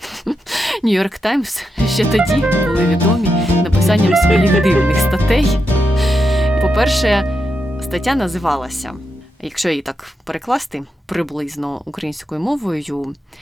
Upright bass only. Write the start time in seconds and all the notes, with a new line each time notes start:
1.78 C2
2.26 G1
2.75 F2
3.24 D#2
3.48 F2
3.72 G2
4.21 D2
4.70 C2
5.19 G1
5.68 C2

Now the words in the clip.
Нью-Йорк Таймс ще тоді були відомі написанням своїх дивних статей. По-перше, стаття називалася, якщо її так перекласти приблизно українською мовою,